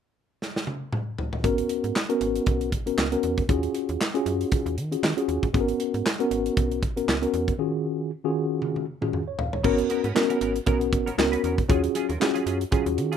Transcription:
0.42 snare
0.56 snare
0.67 high tom
0.93 mid tom
1.18 floor tom
1.33 floor tom
1.43 fm bass G#1, tine electric piano B3 C#4 F#4 A#4, kick, closed hi-hat
1.58 closed hi-hat
1.69 closed hi-hat
1.84 fm bass G#2, closed hi-hat
1.96 snare, clap
2.09 tine electric piano B3 C#4 F#4 A#4, closed hi-hat
2.21 fm bass G#1, closed hi-hat
2.36 closed hi-hat
2.46 fm bass B1, kick, closed hi-hat
2.61 closed hi-hat
2.72 fm bass G#1, kick, closed hi-hat
2.86 tine electric piano B3 C#4 F#4 A#4, closed hi-hat
2.98 fm bass C#2, snare, clap
3.12 tine electric piano B3 C#4 F#4 A#4, closed hi-hat
3.23 fm bass E2, closed hi-hat
3.38 kick, closed hi-hat
3.49 fm bass D#2, tine electric piano C#4 F4 F#4 G#4, kick, closed hi-hat
3.63 closed hi-hat
3.75 closed hi-hat
3.89 fm bass D#2, closed hi-hat
4.01 snare, clap
4.14 tine electric piano C#4 F4 F#4 G#4, closed hi-hat
4.26 fm bass F#2, closed hi-hat
4.41 closed hi-hat
4.52 kick, closed hi-hat
4.66 fm bass D#2, closed hi-hat
4.77 fm bass D#3, closed hi-hat
4.92 tine electric piano C#4 F4 F#4 G#4, closed hi-hat
5.03 fm bass D#3, snare, clap
5.17 tine electric piano C#4 F4 F#4 G#4, closed hi-hat
5.28 fm bass D#2, closed hi-hat
5.43 fm bass A1, kick, closed hi-hat
5.54 fm bass G#1, tine electric piano B3 C#4 F#4 G#4, kick, closed hi-hat
5.61 tine electric piano A#4
5.68 closed hi-hat
5.80 closed hi-hat
5.94 fm bass G#2, closed hi-hat
6.06 snare, clap
6.19 tine electric piano B3 C#4 F#4 A#4, closed hi-hat
6.31 fm bass G#1, closed hi-hat
6.46 closed hi-hat
6.57 fm bass B1, kick, closed hi-hat
6.71 closed hi-hat
6.83 fm bass G#1, kick, closed hi-hat
6.96 tine electric piano B3 C#4 F#4 A#4, closed hi-hat
7.08 fm bass C#2, snare, clap
7.22 tine electric piano B3 C#4 F#4 A#4, closed hi-hat
7.34 fm bass E2, closed hi-hat
7.48 kick, closed hi-hat
7.59 tine electric piano D#3 C#4 F4 F#4 G#4
8.24 tine electric piano D#3 C#4 F4 F#4 G#4
8.62 high tom
8.76 high tom
9.02 tine electric piano D#3 C#4 F4 F#4 G#4, mid tom
9.13 mid tom
9.28 tine electric piano C#5
9.39 tine electric piano F5, floor tom
9.53 tine electric piano C#5, floor tom
9.64 fm bass G#1, clean electric guitar B3 C#4 F#4 A#4, tine electric piano B3 C#4 F#4 A#4, kick, crash
9.78 muted clean electric guitar stroke, closed hi-hat
9.89 clean electric guitar B3 C#4 F#4 A#4, closed hi-hat
10.04 fm bass G#2, clean electric guitar B3 C#4 F#4 B4, closed hi-hat
10.15 tine electric piano B3 C#4 F#4 A#4, muted clean electric guitar stroke, snare, clap
10.29 clean electric guitar B3 C#4 F#4 A#4, closed hi-hat
10.41 fm bass G#1, clean electric guitar B3 C#4 F#4 A#4, closed hi-hat
10.55 muted clean electric guitar stroke, closed hi-hat
10.66 fm bass B1, clean electric guitar B3 C#4 F#4 A#4, tine electric piano B3 C#4 F#4 A#4, kick, closed hi-hat
10.81 muted clean electric guitar stroke, closed hi-hat
10.92 fm bass G#1, muted clean electric guitar stroke, kick, closed hi-hat
11.06 clean electric guitar B3 C#4 F#4 A#4, closed hi-hat
11.18 fm bass C#2, tine electric piano B3 C#4 F#4 A#4, muted clean electric guitar stroke, snare, clap
11.32 clean electric guitar B3 C#4 F#4 B4, closed hi-hat
11.43 fm bass E2, clean electric guitar B3 C#4 F#4 A#4, closed hi-hat
11.58 muted clean electric guitar stroke, kick, closed hi-hat
11.69 fm bass D#2, clean electric guitar F#3 C#4 F4 G#4, tine electric piano C#4 F4 F#4 G#4, kick, closed hi-hat
11.83 muted clean electric guitar stroke, closed hi-hat
11.95 clean electric guitar F#3 C#4 F4 G#4, closed hi-hat
12.09 fm bass D#2, clean electric guitar F#3 C#4 F4 A#4, closed hi-hat
12.20 tine electric piano C#4 F4 F#4 G#4, muted clean electric guitar stroke, snare, clap
12.34 clean electric guitar F#3 C#4 F4 G#4, closed hi-hat
12.46 fm bass F#2, clean electric guitar F#3 C#4 F4 G#4, closed hi-hat
12.60 muted clean electric guitar stroke, closed hi-hat
12.71 clean electric guitar F#3 C#4 F4 G#4, tine electric piano C#4 F4 F#4 G#4, kick, closed hi-hat
12.86 fm bass D#2, muted clean electric guitar stroke, closed hi-hat
12.98 fm bass D#3, muted clean electric guitar stroke, closed hi-hat
13.12 clean electric guitar F#3 C#4 F4 G#4, closed hi-hat

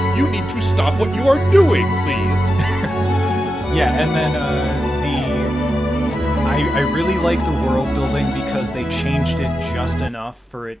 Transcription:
Already playing: double bass section F#1, cello section F#2, viola section C#4 A4, violin section A4 F#5 B5
0.12 viola section A3 F#4, violin section F#4 C#5
0.35 viola section C#4 A4, violin section A4 F#5
0.54 double bass section F#1, cello section F#2, viola section A3 F#4, violin section F#4 C#5 A5
0.76 viola section C#4 A4, violin section A4 F#5
0.94 viola section A3 F#4, violin section F#4 C#5
1.12 viola section C#4 A4, violin section A4 F#5
1.31 double bass section F#1, cello section F#2, viola section A3 F#4, violin section F#4 C#5 B5
1.51 viola section C#4 A4, violin section A4 F#5
1.70 viola section A3 F#4, violin section F#4 C#5
1.89 viola section C#4 A4, violin section A4 F#5
2.08 double bass section F#1, cello section F#2, viola section A3 F#4, violin section F#4 C#5
2.29 viola section C#4 A4, violin section A4 F#5
2.48 viola section A3 F#4, violin section F#4 C#5 A5
2.67 viola section C#4 A4, violin section A4 F#5
2.86 double bass section F#1, cello section F#2, viola section A3 F#4, violin section F#4 C#5 G#5
3.05 violin section A4 F#5
3.09 viola section C#4 A4
3.25 viola section A3 F#4, violin section F#4 C#5
3.45 viola section C#4 A4, violin section A4 F#5
3.63 cello section D2, double bass section D2, viola section A3 F#4, violin section B4 D5 F#5
3.83 viola section B3 D4, violin section A4 B4
4.04 viola section A3 F#4, violin section B4 D5
4.23 viola section B3 D4, violin section A4 B4
4.44 double bass section D2, cello section D2, viola section A3 F#4, violin section B4 D5
4.63 viola section B3 D4, violin section A4 B4
4.83 viola section A3 F#4, violin section B4 D5 A5
5.03 viola section B3 D4, violin section A4 B4
5.23 double bass section D2, cello section D2, viola section A3 F#4, violin section B4 D5
5.46 viola section B3 D4, violin section A4 B4
5.70 viola section A3 F#4, violin section B4 D5
5.91 viola section B3 D4, violin section A4 B4
6.12 cello section D2, double bass section D2, viola section G#3 E4, violin section B4 E5 B5
6.34 viola section B3 D4, violin section G#4 D5
6.56 viola section G#3 E4, violin section B4 E5
6.76 viola section B3 D4, violin section G#4 D5
6.97 double bass section D2, cello section D2, viola section G#3 E4, violin section B4 E5
7.18 viola section B3 D4, violin section G#4 D5
7.40 viola section G#3 E4, violin section B4 E5 G#5
7.62 viola section B3 D4, violin section G#4 D5
7.83 double bass section C#2, cello section C#2, viola section C#4 E4, violin section C#5 E5 F#5
8.07 viola section A3 C#4, violin section A4 C#5
8.28 viola section C#4 E4, violin section C#5 E5
8.52 viola section A3 C#4, violin section A4 C#5
8.74 double bass section E1, cello section E2, viola section G#3 E4, violin section B4 E5
8.97 viola section B3 G#4, violin section G#4 G#5
9.21 viola section G#3 E4, violin section B4 E5
9.43 viola section B3 G#4, violin section G#4 G#5
9.65 double bass section E1, cello section E2, viola section G#3 E4, violin section B4 E5
9.89 viola section B3 G#4, violin section G#4 G#5

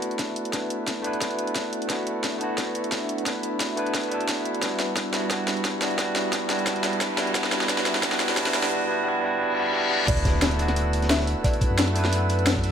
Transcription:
Already playing: tine electric piano A3 B3 D4 E4 F#4, analog synth pad D4 F#4 B4 E5
0.02 closed hi-hat
0.11 closed hi-hat
0.19 kick, snare, closed hi-hat
0.36 closed hi-hat
0.45 closed hi-hat
0.50 tine electric piano A3 B3 D4, kick, snare, closed hi-hat
0.55 tine electric piano E4 B4
0.70 closed hi-hat
0.87 kick, snare, closed hi-hat
1.02 tine electric piano A3 B3 D4, closed hi-hat
1.06 tine electric piano E4 B4
1.13 closed hi-hat
1.21 kick, snare, closed hi-hat
1.31 closed hi-hat
1.39 closed hi-hat
1.47 closed hi-hat
1.55 kick, snare, closed hi-hat
1.73 closed hi-hat
1.82 closed hi-hat
1.87 tine electric piano A3 B3 D4, kick, snare, closed hi-hat
1.91 tine electric piano E4 F#4
2.07 closed hi-hat
2.24 kick, snare, closed hi-hat
2.38 tine electric piano A3 B3 D4, closed hi-hat
2.42 tine electric piano E4 F#4
2.58 kick, snare, closed hi-hat
2.75 closed hi-hat
2.84 closed hi-hat
2.92 kick, snare, closed hi-hat
3.09 closed hi-hat
3.18 closed hi-hat
3.23 tine electric piano A3 B3 D4, kick, snare, closed hi-hat
3.28 tine electric piano E4 B4
3.43 closed hi-hat
3.60 kick, snare, closed hi-hat
3.76 tine electric piano A3 B3 D4 E4 B4, closed hi-hat
3.87 closed hi-hat
3.94 kick, snare, closed hi-hat
4.03 closed hi-hat
4.09 tine electric piano A3 B3 D4, closed hi-hat
4.13 tine electric piano E4 A4
4.21 closed hi-hat
4.28 kick, snare, closed hi-hat
4.45 closed hi-hat
4.54 closed hi-hat
4.60 tine electric piano G3 B3 D4, analog synth pad G3 F#4, kick, snare, closed hi-hat, riser
4.64 tine electric piano E4 F#4
4.80 snare, closed hi-hat
4.97 kick, snare, closed hi-hat
5.11 tine electric piano G3 B3 D4, snare, closed hi-hat
5.15 tine electric piano E4 F#4
5.28 tine electric piano G3 B3 D4, kick, snare, closed hi-hat
5.32 tine electric piano E4 F#4
5.48 snare, closed hi-hat
5.57 closed hi-hat
5.65 kick, snare, closed hi-hat
5.79 tine electric piano G3 B3 D4, snare, closed hi-hat
5.83 tine electric piano E4 F#4
5.91 closed hi-hat
5.96 tine electric piano G3 B3 D4, kick, snare, closed hi-hat
6.00 tine electric piano E4 F#4
6.16 snare, closed hi-hat
6.33 kick, snare, closed hi-hat
6.47 tine electric piano G3 B3 D4, snare, closed hi-hat
6.51 tine electric piano E4 F#4
6.59 closed hi-hat
6.64 tine electric piano G3 B3 D4, kick, snare, closed hi-hat
6.69 tine electric piano E4 F#4
6.76 closed hi-hat
6.84 snare, closed hi-hat
6.93 closed hi-hat
7.01 kick, snare, closed hi-hat
7.16 tine electric piano G3 B3 D4, snare, closed hi-hat
7.20 tine electric piano E4 F#4
7.27 closed hi-hat
7.33 tine electric piano G3 B3 D4, analog synth pad D4 F#4 B4 E5, kick, snare, closed hi-hat
7.37 tine electric piano E4 F#4
7.44 snare
7.52 snare, closed hi-hat
7.61 snare
7.67 tine electric piano G3 B3 D4, kick, snare, closed hi-hat
7.71 tine electric piano E4 F#4
7.78 snare
7.86 snare, closed hi-hat
7.95 snare
8.01 tine electric piano G3 B3 D4, kick, snare, closed hi-hat
8.05 tine electric piano E4 F#4
8.12 snare
8.20 snare, closed hi-hat
8.29 snare, closed hi-hat
8.35 tine electric piano G3 B3 D4, kick, snare, closed hi-hat
8.39 tine electric piano E4 F#4
8.46 snare
8.54 snare, closed hi-hat
8.63 snare, closed hi-hat
8.69 tine electric piano G3 B3 D4
8.73 tine electric piano E4 F#4
8.86 tine electric piano G3 B3 D4
8.90 tine electric piano E4 F#4
9.03 tine electric piano G3 B3 D4
9.07 tine electric piano E4 F#4
9.20 tine electric piano G3 B3 D4
9.24 tine electric piano E4 F#4
9.37 tine electric piano G3 B3 D4, reverse cymbal
9.41 tine electric piano E4 F#4
9.54 tine electric piano G3 B3 D4
9.58 tine electric piano E4 F#4
9.71 tine electric piano G3 B3 D4
9.75 tine electric piano E4 F#4
9.88 tine electric piano G3 B3 D4, high tom
9.93 tine electric piano E4 F#4
10.00 mid tom
10.05 sub bass D2, tine electric piano A3 B3 D4, analog synth pad B4 F#5 E6, marimba D5, kick, closed hi-hat, crash, impact
10.10 tine electric piano E4 F#4
10.17 closed hi-hat
10.25 kick, snare, closed hi-hat
10.42 snare, closed hi-hat
10.51 closed hi-hat
10.56 tine electric piano A3 B3 D4, closed hi-hat
10.61 tine electric piano E4 F#4
10.68 snare
10.76 closed hi-hat
10.93 closed hi-hat
11.02 snare, closed hi-hat
11.10 marimba E5, snare, closed hi-hat
11.20 snare
11.27 closed hi-hat
11.42 tine electric piano A3 B3 D4, marimba D5, kick, closed hi-hat
11.46 tine electric piano E4 B4
11.53 closed hi-hat
11.61 kick, closed hi-hat
11.71 sub bass F#2
11.78 snare, closed hi-hat
11.88 snare, closed hi-hat
11.93 tine electric piano A3 B3 D4, closed hi-hat, open hi-hat
11.97 tine electric piano E4 B4
12.05 snare
12.13 closed hi-hat
12.29 closed hi-hat
12.39 closed hi-hat
12.47 snare, closed hi-hat
12.56 kick
12.64 closed hi-hat, open hi-hat

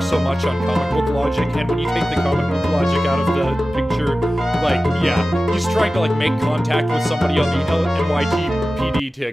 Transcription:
Already playing: grand piano C#4 A#4
0.00 trumpet section C5 D#5
0.12 fingered electric bass F2, cowbell, high conga, low timbale, low agogo
0.28 grand piano F3 F4 F5, trumpet section A#4 C#5
0.43 trumpet section A4 C5, cowbell, high conga, low agogo, claves
0.59 grand piano A3 A4 A5, trumpet section A4 C5, high conga
0.75 grand piano F3 F4 F5, cowbell, high conga, low agogo, claves
0.90 fingered electric bass C2, grand piano A3 A4 A5, trumpet section F4 A4, high conga, low agogo
1.07 cowbell, high conga
1.22 grand piano C4 C5 C6, high conga, low agogo
1.37 fingered electric bass A#1, cowbell, high conga, low timbale, low agogo, claves
1.53 grand piano A#3 A#4 A#5, cowbell, high conga
1.69 grand piano F3 F4 F5, cowbell, high conga, low agogo
1.85 grand piano A#3 A#4 A#5, trumpet section D#5 F#5, high conga, low agogo, claves
2.01 cowbell, high conga
2.16 fingered electric bass F2, grand piano F4 F5 F6, cowbell, high conga, low agogo
2.32 trumpet section C#5 F5, cowbell, high conga, low conga, low agogo, claves
2.48 grand piano C#4 A#4, trumpet section C5 D#5, high conga
2.64 fingered electric bass F2, cowbell, high conga, low timbale, low agogo
2.80 grand piano F3 F4 F5, trumpet section A4 C#5, high conga
2.95 cowbell, high conga, low agogo, claves
3.11 grand piano A3 A4 A5, high conga
3.27 grand piano F3 F4 F5, cowbell, high conga, low agogo, claves
3.43 fingered electric bass C2, grand piano A3 A4 A5, trumpet section A4 C5, high conga, low agogo
3.59 cowbell, high conga
3.75 fingered electric bass C2, grand piano C4 C5 C6, high conga, low agogo
3.90 fingered electric bass A#1, cowbell, high conga, low timbale, low agogo, claves
4.06 grand piano A#3 A#4 A#5, cowbell, high conga
4.22 grand piano F3 F4 F5, cowbell, high conga, low agogo
4.38 grand piano A#3 A#4 A#5, trumpet section D#5 F#5, high conga, low agogo, claves
4.54 cowbell, high conga
4.68 fingered electric bass F2, grand piano F4 F5 F6, cowbell, high conga, low agogo
4.85 trumpet section C#5 F5, cowbell, high conga, low conga, low agogo, claves
5.01 grand piano C#4 A#4, trumpet section C5 D#5, high conga, low conga
5.16 fingered electric bass F2, cowbell, high conga, low timbale, low agogo
5.32 grand piano F3 F4 F5, trumpet section A#4 C#5, high conga
5.48 trumpet section A4 C5, cowbell, high conga, low agogo, claves
5.64 grand piano A3 A4 A5, trumpet section A4 C5, high conga
5.79 grand piano F3 F4 F5, cowbell, high conga, low agogo, claves
5.94 fingered electric bass A2, grand piano A3 A4 A5, trumpet section F4 A4, high conga, low agogo
6.10 cowbell, high conga
6.25 fingered electric bass A2, grand piano C4 C5 C6, high conga, low agogo
6.42 fingered electric bass A#2, cowbell, high conga, low timbale, low agogo, claves
6.57 grand piano A#3 A#4 A#5, cowbell, high conga
6.74 grand piano F3 F4 F5, cowbell, high conga, low agogo
6.89 grand piano A#3 A#4 A#5, trumpet section D#5 F#5, high conga, low agogo, claves
7.05 cowbell, high conga
7.21 fingered electric bass F2, grand piano F4 F5 F6, cowbell, high conga, low agogo
7.37 trumpet section C#5 F5, cowbell, high conga, low conga, low agogo, claves
7.53 grand piano C#4 A#4, trumpet section C5 D#5, high conga, low conga
7.68 fingered electric bass F2, cowbell, high conga, low timbale, low agogo
7.84 grand piano F3 F4 F5, trumpet section A#4 C#5
7.99 trumpet section C5 D#5, cowbell, high conga, low agogo, claves
8.16 grand piano A3 A4 A5, trumpet section C#5 F5, high conga
8.31 grand piano F3 F4 F5, cowbell, high conga, high timbale, low agogo, claves
8.47 fingered electric bass C2, grand piano A3 A4 A5, trumpet section C5 D#5, high conga, low agogo
8.62 cowbell, high conga
8.79 fingered electric bass C2, grand piano C4 C5 C6, high conga, low timbale, low agogo
8.94 fingered electric bass A#1, cowbell, high conga, low timbale, low agogo, claves

